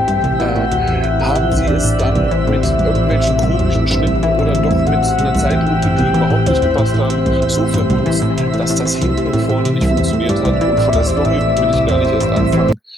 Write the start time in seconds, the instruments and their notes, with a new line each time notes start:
Already playing: synth drone A1, analog synth pad A2 E3 C4 G4 C5, synth texture E5, soft synth lead G5
0.08 synth arpeggio sound G2, closed hi-hat, high tom
0.24 synth arpeggio sound C2, closed hi-hat, high tom
0.40 synth arpeggio sound E3, soft synth lead F#5, closed hi-hat
0.56 synth arpeggio sound A2, closed hi-hat
0.72 synth arpeggio sound D2, closed hi-hat
0.88 synth arpeggio sound E2, closed hi-hat
1.04 synth arpeggio sound A2, soft synth lead E5, closed hi-hat
1.20 synth arpeggio sound A2, closed hi-hat
1.35 synth arpeggio sound C3, closed hi-hat
1.52 synth arpeggio sound C2, closed hi-hat
1.67 synth arpeggio sound E2, soft synth lead D5, closed hi-hat
1.83 synth arpeggio sound A2, closed hi-hat
1.99 synth arpeggio sound G2, closed hi-hat
2.15 synth arpeggio sound C2, closed hi-hat, high tom
2.31 synth arpeggio sound E3, soft synth lead C5, closed hi-hat
2.47 synth arpeggio sound A2, closed hi-hat
2.63 synth arpeggio sound D2, soft synth lead E5, closed hi-hat
2.79 synth arpeggio sound E2, closed hi-hat, high tom
2.95 synth arpeggio sound A2, closed hi-hat
3.11 synth arpeggio sound A2, closed hi-hat
3.27 synth arpeggio sound C3, closed hi-hat
3.43 synth arpeggio sound C2, closed hi-hat
3.59 synth arpeggio sound E2, closed hi-hat
3.75 synth arpeggio sound A2, closed hi-hat
3.91 synth arpeggio sound G2, closed hi-hat
4.07 synth arpeggio sound C2, closed hi-hat
4.23 synth arpeggio sound E3, soft synth lead E5, closed hi-hat
4.39 synth arpeggio sound A2, closed hi-hat
4.55 synth arpeggio sound D2, closed hi-hat
4.71 synth arpeggio sound E2, closed hi-hat, high tom
4.87 synth arpeggio sound A2, soft synth lead F#5, closed hi-hat
5.03 synth arpeggio sound A2, closed hi-hat
5.19 synth arpeggio sound C3, closed hi-hat, high tom
5.35 synth arpeggio sound C2, closed hi-hat, high tom
5.50 synth arpeggio sound E2, soft synth lead G5, closed hi-hat
5.67 synth arpeggio sound A2, closed hi-hat
5.82 synth arpeggio sound G2, closed hi-hat
5.98 synth arpeggio sound C2, closed hi-hat
6.14 synth arpeggio sound E3, closed hi-hat
6.30 synth arpeggio sound A2, closed hi-hat
6.46 synth arpeggio sound D2, soft synth lead C5, closed hi-hat
6.62 synth arpeggio sound E2, closed hi-hat
6.78 synth arpeggio sound A2, closed hi-hat
6.94 synth arpeggio sound A2, closed hi-hat
7.10 synth arpeggio sound C3, closed hi-hat
7.26 synth arpeggio sound C2, closed hi-hat, high tom
7.42 synth arpeggio sound E2, closed hi-hat
7.58 synth arpeggio sound A2, closed hi-hat
7.74 synth arpeggio sound G2, closed hi-hat
7.90 synth arpeggio sound C2, closed hi-hat, high tom
8.06 synth arpeggio sound E3, closed hi-hat
8.22 synth arpeggio sound A2, closed hi-hat
8.38 synth arpeggio sound C3, closed hi-hat
8.54 synth arpeggio sound A2, closed hi-hat
8.70 synth arpeggio sound A2, closed hi-hat
8.85 synth arpeggio sound E3, closed hi-hat
9.02 synth arpeggio sound C2, closed hi-hat
9.17 synth arpeggio sound C3, closed hi-hat
9.33 synth drone A1, synth arpeggio sound A2, closed hi-hat
9.49 synth arpeggio sound A2, closed hi-hat
9.65 synth arpeggio sound C3, closed hi-hat
9.81 synth arpeggio sound C2, closed hi-hat, high tom
9.97 synth arpeggio sound E2, closed hi-hat
10.13 synth arpeggio sound A2, closed hi-hat
10.29 synth arpeggio sound G2, soft synth lead D5, closed hi-hat, high tom
10.45 synth arpeggio sound C2, closed hi-hat, high tom
10.61 synth arpeggio sound E3, closed hi-hat
10.77 synth arpeggio sound A2, closed hi-hat
10.89 soft synth lead E5
10.93 synth arpeggio sound D2, closed hi-hat
10.98 soft synth lead D5
11.07 synth arpeggio sound E2, soft synth lead C5, closed hi-hat
11.16 soft synth lead D5
11.25 synth arpeggio sound A2, soft synth lead E5, closed hi-hat
11.41 synth arpeggio sound A2, closed hi-hat
11.57 synth arpeggio sound C3, closed hi-hat
11.73 synth arpeggio sound C2, closed hi-hat
11.89 synth arpeggio sound E2, soft synth lead C5, closed hi-hat
12.05 synth arpeggio sound A2, closed hi-hat
12.20 synth arpeggio sound G2, closed hi-hat
12.36 synth arpeggio sound C2, closed hi-hat, high tom
12.52 synth arpeggio sound E3, soft synth lead C5, closed hi-hat
12.68 synth arpeggio sound A2, closed hi-hat